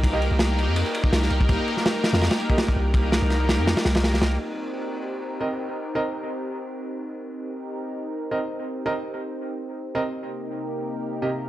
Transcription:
Already playing: 808-style bass C2
0.03 analog synth pad A#3 D#4 G4 A#4, kick, ride
0.13 grand piano A#3 G4 D#5
0.22 ride
0.31 808-style bass C2, analog synth pad A#3 D#4 G4 A#4
0.39 snare, ride
0.59 ride
0.68 808-style bass F2
0.76 ride
0.86 ride
0.95 ride
1.04 analog synth pad A#3 D#4 G4 A#4, kick
1.13 808-style bass C2, snare, ride
1.22 snare
1.30 808-style bass C2, ride
1.41 kick
1.49 808-style bass C2, analog synth pad A#3 D#4 G4 A#4, kick, ride
1.68 ride
1.77 analog synth pad A#3 D#4 G4 A#4, snare
1.86 snare, ride
2.04 snare, ride
2.13 808-style bass F2, snare, ride
2.21 snare, ride
2.31 snare, ride
2.40 ride
2.50 grand piano A#3 G4 D#5, kick
2.58 snare, ride
2.68 kick
2.76 808-style bass C2
2.94 analog synth pad A#3 D#4 G4 A#4, kick, ride
3.12 snare, ride
3.22 808-style bass C2, analog synth pad A#3 D#4 G4 A#4
3.30 snare, ride
3.49 snare, ride
3.59 808-style bass F2
3.67 snare, ride
3.77 snare, ride
3.85 808-style bass C2, snare, ride
3.95 snare, ride
4.03 analog synth pad A#3 D#4 G4 A#4, snare, ride
4.14 snare
4.22 808-style bass C2, snare, ride
4.40 analog synth pad C4 D#4 G4 A#4
5.41 grand piano C4 A#4 D#5
5.95 grand piano C4 A#4 D#5
7.31 analog synth pad C4 D#4 G4 A#4
8.31 grand piano C4 A#4 D#5
8.86 grand piano C4 A#4 D#5
9.95 grand piano C4 A#4 D#5
10.22 analog synth pad C3 A#3 D#4 G4 A#4
11.22 grand piano C3 A#3 G4 D#5

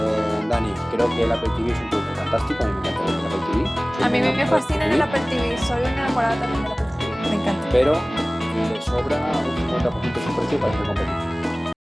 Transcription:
Already playing: clean electric guitar E2 A3 C#4 G#4, picked electric bass E2
0.06 clean electric guitar E4 C#5, snare, closed hi-hat
0.18 clean electric guitar A4
0.29 clean electric guitar E2 C#4, snare, closed hi-hat
0.41 clean electric guitar B4
0.53 picked electric bass E1, clean electric guitar E2 B3 A4, kick, closed hi-hat
0.65 clean electric guitar G#4
0.76 clean electric guitar A4, snare, closed hi-hat
0.99 picked electric bass E2, clean electric guitar B4, snare, closed hi-hat
1.11 clean electric guitar C#5
1.22 clean electric guitar F#3 D#4, kick, snare, closed hi-hat
1.34 clean electric guitar D#5
1.45 picked electric bass E1, clean electric guitar B4, kick, closed hi-hat
1.58 clean electric guitar A4
1.69 clean electric guitar G#4, kick, closed hi-hat
1.80 clean electric guitar F#4
1.91 picked electric bass F#1, clean electric guitar E2 A4, snare, closed hi-hat
2.15 clean electric guitar D#4 F#4, snare, closed hi-hat
2.26 clean electric guitar A4
2.38 clean electric guitar E2 B3 F#4, kick, snare, closed hi-hat
2.50 clean electric guitar B4
2.61 picked electric bass E1, clean electric guitar E2 B3, kick, closed hi-hat
2.84 overdriven electric guitar E3 G#3 B3 E4, clean electric guitar D#5, snare, closed hi-hat
2.96 clean electric guitar B4
3.07 picked electric bass E2, clean electric guitar E5, snare, closed hi-hat
3.19 clean electric guitar C#5
3.30 overdriven electric guitar E3 G#3 B3 E4, clean electric guitar G#3, snare, closed hi-hat
3.42 clean electric guitar B4
3.53 picked electric bass E1, kick, closed hi-hat
3.65 clean electric guitar E5
3.76 overdriven electric guitar E3 G#3 B3 E4, clean electric guitar G#4 B4, closed hi-hat
4.00 picked electric bass B1, clean electric guitar E2 D#5, snare, closed hi-hat
4.23 overdriven electric guitar E3 G#3 B3 E4, clean electric guitar B4, closed hi-hat
4.35 clean electric guitar G#4
4.46 clean electric guitar E2 B3, closed hi-hat
4.57 clean electric guitar B4
4.69 picked electric bass E1, clean electric guitar E2 F#3 C#4 E4 A4, kick, closed hi-hat
4.73 clean electric guitar A4
4.81 clean electric guitar G#4
4.92 overdriven electric guitar F#3 A3 C#4 F#4, clean electric guitar A4, closed hi-hat
5.15 picked electric bass E2, clean electric guitar B4, snare, closed hi-hat
5.28 clean electric guitar C#5
5.38 clean electric guitar F#3 E4, overdriven electric guitar F#3 A3 C#4 F#4, kick, closed hi-hat
5.51 clean electric guitar D#5
5.62 picked electric bass E1, clean electric guitar C#5, kick, snare, closed hi-hat
5.74 clean electric guitar A4
5.84 overdriven electric guitar F#3 A3 C#4 F#4, clean electric guitar A4, kick, closed hi-hat
5.97 clean electric guitar F#4
6.08 picked electric bass C#2, clean electric guitar E2 A4, snare, closed hi-hat
6.30 overdriven electric guitar F#3 A3 C#4 F#4, clean electric guitar E4 F#4, closed hi-hat
6.43 clean electric guitar A4
6.55 clean electric guitar E2 C#4 F#4, kick, closed hi-hat
6.66 clean electric guitar B4
6.77 picked electric bass E1, clean electric guitar E2 C#4, kick, closed hi-hat
7.00 overdriven electric guitar E3 A3 C#4 E4, clean electric guitar C#5, closed hi-hat
7.12 clean electric guitar A4
7.24 picked electric bass E2, clean electric guitar E5, snare, closed hi-hat
7.35 clean electric guitar C#5
7.46 overdriven electric guitar E3 A3 C#4 E4, clean electric guitar A3 E4, closed hi-hat
7.58 clean electric guitar B4
7.71 picked electric bass E1, kick, closed hi-hat
7.82 clean electric guitar E5
7.93 overdriven electric guitar E3 A3 C#4 E4, clean electric guitar G#4 C#5, snare, closed hi-hat
8.16 clean electric guitar E2 E5, picked electric bass E2, snare, closed hi-hat
8.40 overdriven electric guitar E3 A3 C#4 E4, clean electric guitar E4 C#5, closed hi-hat
8.52 clean electric guitar A4
8.63 clean electric guitar E2 C#4, closed hi-hat
8.75 clean electric guitar C#5
8.87 picked electric bass E1, clean electric guitar E2 B3 B4, kick, closed hi-hat
8.99 clean electric guitar G#4
9.10 overdriven electric guitar E3 G#3 B3 E4, clean electric guitar A4, closed hi-hat
9.33 picked electric bass E2, clean electric guitar B4, snare, closed hi-hat
9.45 clean electric guitar C#5
9.57 overdriven electric guitar E3 G#3 B3 E4, clean electric guitar G#3, kick
9.68 clean electric guitar D#5, high tom
9.80 picked electric bass E1, clean electric guitar C#5, kick
9.92 clean electric guitar B4, kick
10.03 overdriven electric guitar E3 G#3 B3 E4, clean electric guitar B4, mid tom
10.15 clean electric guitar G#4
10.26 picked electric bass B1, clean electric guitar E2 B4, snare
10.40 snare
10.50 overdriven electric guitar E3 G#3 B3 E4, clean electric guitar G#4
10.61 clean electric guitar B4, floor tom
10.72 clean electric guitar E2 B3 G#4, kick
10.84 clean electric guitar C#5, floor tom
10.96 clean electric guitar E2 B3 D#4 G#4 D#5, picked electric bass E2, kick, closed hi-hat
11.08 clean electric guitar E5
11.20 clean electric guitar D#4, closed hi-hat
11.31 clean electric guitar G#4
11.43 clean electric guitar G#3 B4, snare, closed hi-hat
11.54 clean electric guitar D#5
11.66 clean electric guitar D#5, closed hi-hat

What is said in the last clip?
Eh, Dani, creo que el Apple TV es un producto fantástico. A mí me encanta el Apple TV. Soy A mí me fascina el Apple TV. Soy una enamorada también del Apple TV. Me encanta. Pero le sobra un 50% de su precio para ser competitivo.